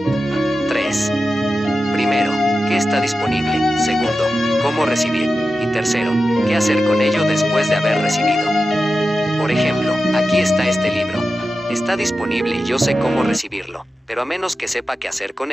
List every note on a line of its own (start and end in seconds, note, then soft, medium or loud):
0.00 0.10 F#2 soft
0.06 1.63 C#2 soft
0.06 0.84 F4 medium
0.06 0.88 C#5 medium
0.33 0.76 D#4 soft
0.60 1.03 C#4 soft
0.85 1.31 G#2 soft
0.85 3.27 G#4 medium
0.85 1.66 D#5 medium
1.13 1.56 C#4 soft
1.41 1.84 G#2 soft
1.67 2.10 C#4 soft
1.67 2.84 F5 medium
1.94 2.36 D#4 soft
2.19 2.62 C#4 soft
2.46 2.89 G#2 soft
2.73 3.16 C#4 soft
2.85 3.25 F5 medium
3.00 3.27 G#2 soft
3.25 4.80 D#2 soft
3.25 4.05 F#4 medium
3.25 4.05 F#5 medium
3.53 3.95 D#4 soft
3.79 4.21 A#3 soft
4.04 4.47 A#2 soft
4.04 4.83 F4 medium
4.04 4.84 C#5 medium
4.33 4.74 A#3 soft
4.59 5.00 A#2 soft
4.81 5.25 A#3 soft
4.81 5.24 D#4 medium
4.81 5.61 D#5 medium
5.10 5.51 D#4 soft
5.23 6.38 F#4 medium
5.36 5.77 A#3 soft
5.61 6.02 A#2 soft
5.87 6.28 A#3 soft
5.98 6.35 A#4 medium
6.12 6.39 A#2 soft
6.38 7.91 G#2 medium
6.38 7.18 F4 medium
6.38 7.17 C5 medium
6.65 7.07 D#4 soft
6.91 7.33 G#3 soft
7.17 7.58 D#3 soft
7.17 7.96 D#4 medium
7.17 7.95 D#5 medium
7.43 7.84 G#3 soft
7.69 8.10 D#3 soft
7.94 8.37 G#3 soft
7.94 8.36 C4 medium
7.94 8.73 F5 medium
8.21 8.63 D#4 soft
8.35 9.51 G#4 medium
8.47 8.89 G#3 soft
8.73 9.15 D#3 soft
8.73 9.52 D#5 medium
9.00 9.42 G#3 soft
9.26 9.52 D#3 soft
9.52 11.10 B1 medium
9.52 9.94 F#4 medium
9.52 11.11 D#5 medium
9.78 10.21 D#4 soft
9.92 10.32 D#4 soft
10.04 10.48 F#3 soft
10.32 10.75 F#2 soft
10.32 11.15 D#4 soft
10.59 11.03 F#3 soft
10.86 11.14 F#2 soft
11.14 12.77 A#1 soft
11.14 11.89 F4 soft
11.14 11.98 D5 medium
11.42 11.86 F4 soft
11.70 12.14 A#3 soft
11.98 12.43 F2 soft
11.98 12.41 A#4 soft
12.25 12.70 A#3 soft
12.39 12.81 G#4 soft
12.39 12.78 A#4 soft
12.53 12.81 F2 soft
12.80 13.38 C#2 soft
12.80 13.19 D#3 soft
12.80 13.38 G#3 soft
12.80 13.38 A#3 soft
12.80 13.38 D#4 soft
12.80 13.38 C#5 medium
12.80 13.38 D#5 soft
13.20 13.38 F3 soft
13.20 13.38 G#3 soft